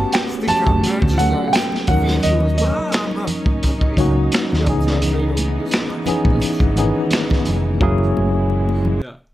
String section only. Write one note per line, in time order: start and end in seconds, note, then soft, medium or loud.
0.00 1.85 C#3 medium
0.00 1.85 A3 medium
0.00 1.85 B3 medium
1.88 4.64 C#4 medium
1.88 7.77 D#4 medium
4.67 9.02 E3 medium
4.67 7.78 B3 medium
7.81 9.02 A#2 medium
7.81 9.02 G#3 medium